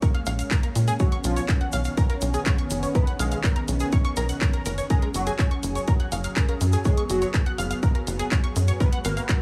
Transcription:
Already playing: G#3 A#3 C#4
0.02 A#4 A#5, kick, closed hi-hat, shaker
0.14 F5 F6, closed hi-hat
0.26 A#1 F5 F6, open hi-hat, shaker
0.39 F5 F6, closed hi-hat, shaker
0.51 A#4 A#5, kick, clap, closed hi-hat, shaker
0.63 A#4 A#5, closed hi-hat
0.75 A#2, open hi-hat, shaker
0.88 G#4 G#5, closed hi-hat, shaker
0.99 D#3 B3 F#4 C#5 C#6, kick, closed hi-hat, shaker
1.12 C#6, closed hi-hat
1.24 B1 F4, open hi-hat, shaker
1.36 C#5 C#6, closed hi-hat, shaker
1.49 A#4 A#5, kick, clap, closed hi-hat, shaker
1.61 F#5 F#6, closed hi-hat
1.72 B1 F5 F6, open hi-hat, shaker
1.84 F5 F6, closed hi-hat, shaker
1.97 A#4 A#5, kick, closed hi-hat, shaker
2.10 A#4 A#5, closed hi-hat
2.21 B1, open hi-hat, shaker
2.34 G#4 G#5, closed hi-hat, shaker
2.45 C#5 C#6, kick, clap, closed hi-hat, shaker
2.58 C#6, closed hi-hat
2.70 F#1, open hi-hat, shaker
2.83 C#5 C#6, closed hi-hat, shaker
2.95 A#4 B4 A#5, kick, closed hi-hat, shaker
3.07 F#5 F#6, closed hi-hat
3.19 B1 G#4 F5 F6, open hi-hat, shaker
3.31 F5 F6, closed hi-hat, shaker
3.44 A#4 A#5, kick, clap, closed hi-hat, shaker
3.56 A#4 A#5, closed hi-hat
3.68 B1, open hi-hat, shaker
3.80 G#4 G#5, closed hi-hat, shaker
3.92 C#5 C#6, kick, closed hi-hat, shaker
4.05 C#6, closed hi-hat
4.17 B1 A#4 A#5, open hi-hat, shaker
4.29 F#5 F#6, closed hi-hat, shaker
4.41 A#4 A#5, kick, clap, closed hi-hat, shaker
4.53 A#4 A#5, closed hi-hat
4.66 F#1 A#4 A#5, open hi-hat, shaker
4.78 C#5 C#6, closed hi-hat, shaker
4.90 F#3 G#4 A#4 A#5, kick, closed hi-hat, shaker
5.02 A#4 A#5, closed hi-hat
5.14 F#1 F#4, open hi-hat, shaker
5.27 G#4 G#5, closed hi-hat, shaker
5.39 C#5 C#6, kick, clap, closed hi-hat, shaker
5.51 C#6, closed hi-hat
5.63 F#1, open hi-hat, shaker
5.75 C#5 C#6, closed hi-hat, shaker
5.88 A#4 A#5, kick, closed hi-hat, shaker
6.00 F#5 F#6, closed hi-hat
6.12 F#1 F5 F6, open hi-hat, shaker
6.24 F5 F6, closed hi-hat, shaker
6.36 A#4 A#5, kick, clap, closed hi-hat, shaker
6.49 A#4 A#5, closed hi-hat
6.61 F#2, open hi-hat, shaker
6.72 G#4 G#5, closed hi-hat, shaker
6.84 B3 G#4 C#5 C#6, kick, closed hi-hat, shaker
6.97 C#6, closed hi-hat
7.10 F#1 F#4, open hi-hat, shaker
7.22 C#5 C#6, closed hi-hat, shaker
7.34 A#4 A#5, kick, clap, closed hi-hat, shaker
7.46 F#5 F#6, closed hi-hat
7.58 F#1 F5 F6, open hi-hat, shaker
7.71 F5 F6, closed hi-hat, shaker
7.83 A#4 A#5, kick, closed hi-hat, shaker
7.95 A#4 A#5, closed hi-hat
8.07 F#1, open hi-hat, shaker
8.19 G#4 G#5, closed hi-hat, shaker
8.31 C#5 C#6, kick, clap, closed hi-hat, shaker
8.44 C#6, closed hi-hat
8.56 F#2, open hi-hat, shaker
8.68 C#5 C#6, closed hi-hat, shaker
8.80 G#3 F#4 A#4 B4 A#5, kick, closed hi-hat, shaker
8.92 F#5 F#6, closed hi-hat
9.05 G#1 A#4 F5 F6, open hi-hat, shaker
9.17 F5 F6, closed hi-hat, shaker
9.29 A#4 A#5, kick, clap, closed hi-hat, shaker

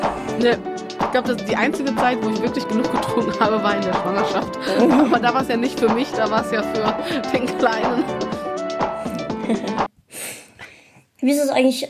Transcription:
Already playing: A2 D3 F#3 A3 D4 F#4 C5 D5
0.03 A4, kick, clap, closed hi-hat, mid tom, low bongo, shaker
0.16 D2 C4, shaker
0.27 F#3 A3 D4 F#4 A4 D5, low conga, shaker
0.40 closed hi-hat, high bongo, low bongo, shaker
0.52 kick, closed hi-hat, high conga, shaker
0.65 F#4, low bongo
0.76 high conga, shaker
0.90 closed hi-hat, shaker
1.00 D2, kick, clap, closed hi-hat, low bongo, shaker
1.25 D4, kick, mid tom, low bongo, shaker
1.38 D5, closed hi-hat, shaker
1.49 A1 C3 E3 A3 B3 C4 E4 A4, kick, closed hi-hat, shaker
1.63 G3, low bongo, high conga, shaker
1.73 high bongo, shaker
1.87 A3, closed hi-hat, low bongo, shaker
1.98 kick, clap, closed hi-hat, mid tom, shaker
2.11 A1 A4, shaker
2.22 A3 C4 E4 A4, low bongo, high conga, low conga, shaker
2.35 closed hi-hat, high bongo, shaker
2.47 A1 B4, kick, closed hi-hat, low bongo, high conga, shaker
2.60 high conga
2.71 A3, shaker
2.84 A4, closed hi-hat, low bongo, high conga, low conga, shaker
2.96 E4 C5, kick, clap, closed hi-hat, shaker
3.08 A4, low bongo
3.20 E1 A3, kick, shaker
3.33 G3, closed hi-hat, shaker
3.44 A3 C4 E4 B4 C5 E5, kick, closed hi-hat, low bongo, shaker
3.58 C4, high conga, shaker
3.69 D4, high bongo, low bongo, shaker
3.82 closed hi-hat, high conga, shaker
3.93 E4 D5, kick, clap, closed hi-hat, mid tom, shaker
4.06 A1 G3, low bongo, shaker
4.18 A3 C4 E4 A4, clap, low conga, shaker
4.30 closed hi-hat, high bongo, low bongo, shaker
4.36 D5
4.42 C5, kick, closed hi-hat, high conga, shaker
4.55 C4
4.67 low bongo, high conga, shaker
4.80 closed hi-hat, mid tom, shaker
4.91 kick, clap, closed hi-hat, low bongo, shaker
5.04 A1, shaker
5.15 A3 B3 C4 E4 A4, kick, mid tom, shaker
5.28 A4, closed hi-hat, low bongo, shaker
5.39 D2 A2 D3 F#3 A3 D4 F#4 A4, kick, closed hi-hat, low bongo, shaker
5.53 C4, high conga, shaker
5.64 high bongo, shaker
5.77 D4, closed hi-hat, low bongo, shaker
5.88 kick, clap, closed hi-hat, mid tom, shaker
6.01 D2 D5, low bongo, shaker
6.12 F#3 A3 D4 F#4 B4 C5, high conga, low conga, shaker
6.26 closed hi-hat, high bongo, shaker
6.37 D2 D5, kick, closed hi-hat, low bongo, high conga, shaker
6.51 high conga
6.61 D4 E5, low bongo, shaker
6.74 D5, closed hi-hat, high conga, low conga, shaker
6.86 A4, kick, clap, closed hi-hat, shaker
6.99 D5, low bongo
7.10 A1 D4 E5, kick, shaker
7.23 C4, closed hi-hat, low bongo, shaker
7.35 F#3 A3 D4 F#4 C5, kick, closed hi-hat, shaker
7.48 F#4, high conga, shaker
7.59 F#4, high bongo, low bongo, shaker
7.72 closed hi-hat, high conga, shaker
7.83 A4, kick, clap, closed hi-hat, mid tom, low bongo, shaker
7.96 D2 C4, shaker
8.08 F#3 A3 D4 F#4 A4 C5 D5, low conga, shaker
8.21 closed hi-hat, high bongo, low bongo, shaker
8.32 D5, kick, closed hi-hat, high conga, shaker
8.45 F#4, low bongo
8.57 E5, high conga, shaker
8.70 closed hi-hat, shaker
8.80 D2, kick, clap, closed hi-hat, low bongo, shaker
9.05 D4 E5, kick, mid tom, low bongo, shaker
9.19 D5, closed hi-hat, shaker
9.30 A1 C3 E3 A3 B3 C4 E4 A4, kick, closed hi-hat, shaker
9.43 G3, low bongo, high conga, shaker
9.54 high bongo, shaker
9.67 A3, closed hi-hat, low bongo, shaker
9.79 kick, clap, closed hi-hat, mid tom, shaker

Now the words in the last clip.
Ne, glaube, die einzige Zeit, wo ich wirklich genug getrunken habe, war in der Schwangerschaft. Aber da war es ja nicht für mich, da war es ja für den Kleinen. Wie ist es eigentlich?